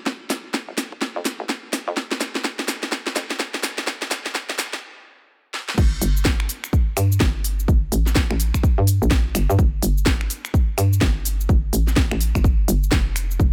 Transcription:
0.06 fm bass F1, kick, snare
0.30 fm bass G1, snare, open hi-hat
0.54 kick, snare
0.69 fm bass G1
0.78 snare, open hi-hat
0.92 kick
1.02 kick, snare
1.16 fm bass F2
1.25 snare, open hi-hat
1.40 fm bass A1
1.49 kick, snare
1.73 fm bass F1, snare, open hi-hat
1.88 fm bass F2
1.97 kick, snare
2.12 snare
2.21 fm bass F1, snare, open hi-hat
2.35 snare
2.44 kick, snare
2.59 snare
2.68 snare, open hi-hat
2.83 snare
2.92 kick, snare
3.07 snare
3.16 fm bass F2, snare, open hi-hat
3.30 snare
3.40 kick, snare
3.54 snare
3.63 snare, open hi-hat
3.78 snare
3.87 kick, snare
4.02 snare
4.11 fm bass G1, snare, open hi-hat
4.26 snare
4.35 kick, snare
4.50 fm bass G1, snare
4.59 snare, open hi-hat
4.73 kick, snare
5.54 snare
5.69 snare
5.78 fm bass G1, kick, crash, shaker
6.02 fm bass G1, open hi-hat, shaker
6.17 shaker
6.25 kick, snare, shaker
6.40 finger snap
6.49 open hi-hat, shaker
6.64 finger snap, shaker
6.73 kick, shaker
6.97 fm bass G2, finger snap, open hi-hat, shaker
7.12 shaker
7.20 fm bass G1, kick, snare, shaker
7.44 open hi-hat, shaker
7.60 shaker
7.68 fm bass G1, kick, shaker
7.92 fm bass A1, open hi-hat, shaker
8.06 snare, shaker
8.15 kick, snare, shaker
8.31 fm bass A1, finger snap
8.40 open hi-hat, shaker
8.54 finger snap, kick, shaker
8.63 kick, shaker
8.78 fm bass G2
8.87 open hi-hat, shaker
9.02 fm bass A#1, shaker
9.11 kick, snare, shaker
9.35 fm bass G1, finger snap, open hi-hat, shaker
9.50 fm bass G2, shaker
9.59 fm bass G1, kick, shaker
9.83 fm bass G1, open hi-hat, shaker
9.98 shaker
10.06 kick, snare, shaker
10.21 finger snap
10.30 open hi-hat, shaker
10.45 finger snap, shaker
10.54 kick, shaker
10.78 fm bass G2, finger snap, open hi-hat, shaker
10.93 shaker
11.01 fm bass G1, kick, snare, shaker
11.25 open hi-hat, shaker
11.41 shaker
11.49 fm bass G1, kick, shaker
11.73 fm bass A1, open hi-hat, shaker
11.87 snare, shaker
11.96 kick, snare, shaker
12.11 fm bass A1, finger snap
12.21 open hi-hat, shaker
12.35 fm bass G1, finger snap, kick, shaker
12.44 kick, shaker
12.68 fm bass G1, open hi-hat, shaker
12.83 shaker
12.92 fm bass F1, kick, snare, shaker
13.16 finger snap, open hi-hat, shaker
13.31 shaker
13.40 fm bass F1, kick, shaker

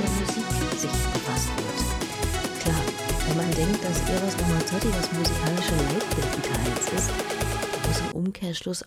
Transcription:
Already playing: string section C#3 F#3 B3 D#4 F#4, supersaw synth A3 A4, riser
0.07 analog synth bass B1, synth pluck B2, open hi-hat
0.18 synth pluck F#4, closed hi-hat
0.29 synth pluck B3, supersaw synth F#4 F#5, kick, snare, closed hi-hat
0.39 synth pluck B4, closed hi-hat
0.50 analog synth bass B1, synth pluck B3, open hi-hat
0.61 supersaw synth D#4 D#5, synth pluck B4, closed hi-hat
0.72 synth pluck F#4, kick, snare, closed hi-hat
0.83 synth pluck B3, closed hi-hat
0.93 analog synth bass B1, synth pluck B2, supersaw synth F#4 F#5, open hi-hat
1.04 synth pluck F#4, closed hi-hat
1.15 supersaw synth A4 A5, synth pluck B4, kick, snare, closed hi-hat
1.26 synth pluck D#4, closed hi-hat
1.36 analog synth bass B1, synth pluck B3, open hi-hat
1.47 synth pluck B4, closed hi-hat
1.58 synth pluck F#4, supersaw synth B4 B5, kick, snare, closed hi-hat
1.69 synth pluck C#4, closed hi-hat
1.80 analog synth bass B1, synth pluck B2, open hi-hat
1.90 synth pluck F#4, closed hi-hat
2.01 string section G#2 B2 E3 B3 E4, synth pluck E4, supersaw synth G#4 G#5, kick, snare, closed hi-hat, shaker
2.12 synth pluck E5, closed hi-hat, shaker
2.23 analog synth bass E1, synth pluck E4, snare, open hi-hat, shaker
2.34 supersaw synth F#4 F#5, synth pluck E5, closed hi-hat, shaker
2.44 synth pluck B4, kick, snare, closed hi-hat, shaker
2.55 synth pluck E4, closed hi-hat, shaker
2.66 analog synth bass E1, synth pluck E3, supersaw synth G#4 G#5, snare, open hi-hat, shaker
2.77 synth pluck B4, closed hi-hat, shaker
2.88 synth pluck E4, supersaw synth G#4 G#5, kick, snare, closed hi-hat, shaker
2.98 synth pluck E5, closed hi-hat, shaker
3.09 analog synth bass E1, synth pluck E4, snare, open hi-hat, shaker
3.20 supersaw synth F#4 F#5, synth pluck E5, closed hi-hat, shaker
3.31 synth pluck B4, kick, snare, closed hi-hat, shaker
3.42 synth pluck E4, closed hi-hat, shaker
3.52 analog synth bass E1, synth pluck E3, supersaw synth G#4 G#5, snare, open hi-hat, shaker
3.63 synth pluck B4, closed hi-hat, shaker
3.74 synth pluck E4, supersaw synth G#4 G#5, kick, snare, closed hi-hat, shaker
3.85 synth pluck E5, closed hi-hat, shaker
3.95 analog synth bass E1, synth pluck E4, snare, open hi-hat, shaker
4.06 supersaw synth F#4 F#5, synth pluck E5, closed hi-hat, shaker
4.17 synth pluck B4, kick, snare, closed hi-hat, shaker
4.28 synth pluck E4, closed hi-hat, shaker
4.39 analog synth bass E1, synth pluck E3, supersaw synth G#4 G#5, snare, open hi-hat, shaker
4.49 synth pluck B4, closed hi-hat, shaker
4.60 synth pluck E4, supersaw synth G#4 G#5, kick, snare, closed hi-hat, shaker
4.71 synth pluck E5, closed hi-hat, shaker
4.82 analog synth bass E1, synth pluck E4, snare, open hi-hat, shaker
4.93 supersaw synth F#4 F#5, synth pluck E5, closed hi-hat, shaker
5.03 synth pluck B4, kick, snare, closed hi-hat, shaker
5.14 synth pluck E4, closed hi-hat, shaker
5.25 analog synth bass E1, synth pluck E3, supersaw synth G#4 G#5, snare, open hi-hat, shaker
5.36 synth pluck B4, closed hi-hat, shaker
5.47 string section A2 C#3 C#4, synth pluck E4, supersaw synth G#4 G#5, kick, snare, closed hi-hat, shaker
5.57 synth pluck E5, snare, closed hi-hat, shaker
5.68 analog synth bass A1, synth pluck E4, snare, open hi-hat, shaker
5.79 supersaw synth F#4 F#5, synth pluck E5, snare, closed hi-hat, shaker
5.90 synth pluck E4, supersaw synth G#4 G#5, kick, snare, closed hi-hat, shaker
6.01 synth pluck E5, snare, closed hi-hat, shaker
6.11 analog synth bass A1, synth pluck E4, snare, open hi-hat, shaker
6.22 supersaw synth F#4 F#5, synth pluck E5, snare, closed hi-hat, shaker
6.33 synth pluck E4, supersaw synth G#4 G#5, kick, snare, closed hi-hat, shaker
6.44 synth pluck E5, snare, closed hi-hat, shaker
6.55 analog synth bass A1, synth pluck E4, snare, open hi-hat, shaker
6.65 supersaw synth F#4 F#5, synth pluck E5, snare, closed hi-hat, shaker
6.76 synth pluck E4, supersaw synth G#4 G#5, kick, snare, closed hi-hat, shaker
6.87 synth pluck E5, snare, closed hi-hat, shaker
6.98 analog synth bass A1, synth pluck E4, snare, open hi-hat, shaker
7.09 supersaw synth F#4 F#5, synth pluck E5, snare, closed hi-hat, shaker
7.19 synth pluck E4, supersaw synth G#4 G#5, kick, snare, closed hi-hat, shaker
7.30 synth pluck E5, snare, closed hi-hat, shaker
7.41 analog synth bass A1, synth pluck E4, supersaw synth G#4 G#5, snare, open hi-hat, shaker
7.52 synth pluck E5, snare, closed hi-hat, shaker
7.62 synth pluck E4, supersaw synth G#4 G#5, kick, snare, closed hi-hat, shaker
7.73 synth pluck E5, snare, closed hi-hat, shaker
7.84 analog synth bass A1, synth pluck E4, supersaw synth G#4 G#5, snare, open hi-hat, shaker
7.95 synth pluck E5, snare, closed hi-hat, shaker
8.06 reverse cymbal

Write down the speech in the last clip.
der Musik sich befasst wird. Klar, wenn man denkt, dass Eros Ramazzotti das musikalische Leitbild Italiens ist, der muss im Umkehrschluss